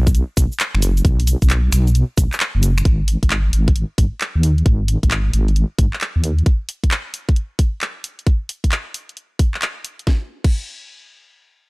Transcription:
0.00 0.23 B1 medium
0.07 kick loud
0.07 closed hi-hat soft
0.07 cabasa soft
0.15 closed hi-hat medium
0.15 cabasa soft
0.37 0.48 B1 medium
0.37 kick loud
0.37 open hi-hat loud
0.37 cabasa medium
0.52 cabasa soft
0.60 clap loud
0.60 closed hi-hat medium
0.60 cabasa soft
0.75 1.02 F#1 loud
0.75 finger snap medium
0.82 open hi-hat loud
0.82 cabasa medium
0.97 closed hi-hat soft
0.97 cabasa soft
1.05 1.36 B1 loud
1.05 kick loud
1.05 closed hi-hat medium
1.05 cabasa soft
1.20 open hi-hat medium
1.27 open hi-hat loud
1.27 cabasa medium
1.42 1.69 B1 loud
1.42 kick medium
1.42 closed hi-hat medium
1.42 cabasa soft
1.50 clap loud
1.50 closed hi-hat medium
1.50 cabasa soft
1.72 2.04 B1 loud
1.72 finger snap medium
1.72 open hi-hat loud
1.72 cabasa medium
1.87 closed hi-hat soft
1.87 cabasa soft
1.95 closed hi-hat medium
1.95 cabasa soft
2.17 2.28 B1 medium
2.17 kick loud
2.17 open hi-hat loud
2.17 cabasa medium
2.33 clap medium
2.33 cabasa soft
2.40 clap loud
2.40 closed hi-hat medium
2.40 cabasa soft
2.55 2.82 F#1 loud
2.63 open hi-hat loud
2.63 cabasa medium
2.78 finger snap medium
2.78 closed hi-hat soft
2.78 cabasa soft
2.85 3.16 G#1 loud
2.85 kick loud
2.85 closed hi-hat medium
3.08 open hi-hat loud
3.23 3.50 G#1 loud
3.23 kick medium
3.23 closed hi-hat medium
3.30 clap loud
3.30 closed hi-hat medium
3.53 3.84 G#1 medium
3.53 open hi-hat loud
3.68 kick loud
3.68 closed hi-hat soft
3.76 closed hi-hat medium
3.98 4.09 G#1 medium
3.98 kick loud
3.98 open hi-hat loud
4.21 clap loud
4.21 closed hi-hat medium
4.36 4.62 D#2 loud
4.43 open hi-hat loud
4.58 closed hi-hat soft
4.66 4.97 G#1 loud
4.66 kick loud
4.66 closed hi-hat medium
4.88 open hi-hat loud
5.03 5.30 G#1 loud
5.03 kick medium
5.03 closed hi-hat medium
5.11 clap loud
5.11 closed hi-hat medium
5.33 5.65 G#1 medium
5.33 open hi-hat loud
5.48 closed hi-hat soft
5.56 closed hi-hat medium
5.78 5.89 G#1 medium
5.78 kick loud
5.78 open hi-hat loud
5.93 clap medium
6.01 clap loud
6.01 closed hi-hat medium
6.16 6.43 D#2 loud
6.24 open hi-hat loud
6.39 closed hi-hat soft
6.46 kick loud
6.46 closed hi-hat medium
6.69 open hi-hat loud
6.84 kick medium
6.84 closed hi-hat medium
6.91 clap loud
6.91 closed hi-hat medium
7.14 open hi-hat loud
7.29 kick loud
7.29 closed hi-hat soft
7.36 closed hi-hat medium
7.59 kick loud
7.59 open hi-hat loud
7.81 clap loud
7.81 closed hi-hat medium
8.04 open hi-hat loud
8.19 closed hi-hat soft
8.27 kick loud
8.27 closed hi-hat medium
8.49 open hi-hat medium
8.64 kick medium
8.64 closed hi-hat medium
8.72 clap loud
8.72 closed hi-hat medium
8.94 open hi-hat medium
9.09 closed hi-hat soft
9.17 closed hi-hat medium
9.39 kick loud
9.39 open hi-hat loud
9.54 clap medium
9.62 clap loud
9.62 closed hi-hat medium
9.85 open hi-hat medium
9.99 closed hi-hat soft
10.07 kick loud
10.07 snare medium
10.44 kick loud
10.44 crash medium

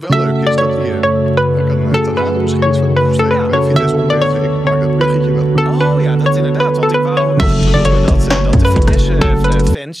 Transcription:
0.09 3.72 F#2 medium
0.09 1.89 C#3 medium
0.09 3.72 C#3 medium
0.09 1.90 A3 medium
0.09 3.72 A3 medium
0.09 3.72 F#4 medium
0.09 1.91 F#4 medium
0.09 0.44 E5 loud
0.15 1.92 A4 medium
0.46 0.57 D5 medium
0.58 1.01 C#5 medium
1.03 1.35 C#5 medium
1.37 1.91 B4 medium
1.92 3.49 C#3 medium
1.92 3.50 A3 medium
1.92 3.51 F#4 medium
1.92 2.16 A4 loud
1.97 3.52 G#4 medium
2.17 2.38 B4 medium
2.62 2.94 C#5 medium
2.97 3.18 B4 medium
3.19 3.30 A4 medium
3.31 3.52 B4 medium
3.52 3.75 C#3 soft
3.52 3.76 A3 soft
3.52 3.76 F#4 soft
3.52 3.77 A4 medium
3.52 3.75 C#5 medium
3.74 7.36 D2 medium
3.74 5.53 D3 medium
3.74 7.36 D3 medium
3.74 5.54 B3 medium
3.74 7.36 B3 medium
3.74 7.36 F#4 medium
3.74 5.55 F#4 medium
3.74 4.08 E5 loud
3.80 5.56 A4 medium
4.10 4.21 D5 medium
4.21 4.64 C#5 medium
4.67 4.99 C#5 medium
5.01 5.54 B4 medium
5.55 7.35 D3 medium
5.55 7.36 B3 medium
5.55 7.37 F#4 medium
5.55 5.79 A4 loud
5.61 7.38 A4 medium
5.80 6.02 B4 medium
6.26 6.58 C#5 medium
6.60 6.82 B4 medium
6.83 6.94 A4 medium
6.94 7.16 B4 medium
7.17 7.38 C#5 medium
7.37 8.05 F#1 loud
7.37 9.16 C#3 medium
7.37 9.17 F#3 medium
7.37 9.18 A3 medium
7.37 9.75 A3 medium
7.37 9.20 C#4 medium
7.37 9.75 F#4 medium
7.37 7.72 E5 loud
7.37 kick loud
7.37 closed hi-hat medium
7.37 crash loud
7.37 impact medium
7.41 9.19 F#4 medium
7.41 9.19 A4 medium
7.63 closed hi-hat medium
7.74 7.84 D5 medium
7.85 8.28 C#5 medium
7.85 closed hi-hat medium
8.08 8.52 F#1 loud
8.08 kick loud
8.08 closed hi-hat medium
8.30 8.63 C#5 medium
8.30 snare loud
8.30 clap loud
8.30 closed hi-hat medium
8.53 8.75 F#2 loud
8.53 kick loud
8.53 closed hi-hat medium
8.65 9.18 B4 medium
8.76 9.20 F#1 loud
8.76 kick loud
8.76 closed hi-hat soft
8.82 closed hi-hat medium
8.87 kick loud
8.87 cross-stick loud
8.87 closed hi-hat medium
8.93 closed hi-hat medium
8.99 closed hi-hat medium
9.19 9.69 F#1 loud
9.19 9.75 C#3 medium
9.19 9.75 F#3 medium
9.19 9.75 A3 medium
9.19 9.75 B3 medium
9.19 9.43 A4 loud
9.19 kick loud
9.19 closed hi-hat medium
9.23 9.75 F#4 medium
9.23 9.75 A4 medium
9.44 9.66 B4 medium
9.44 closed hi-hat medium
9.52 closed hi-hat medium
9.59 closed hi-hat medium
9.67 9.75 F#2 loud
9.67 closed hi-hat medium

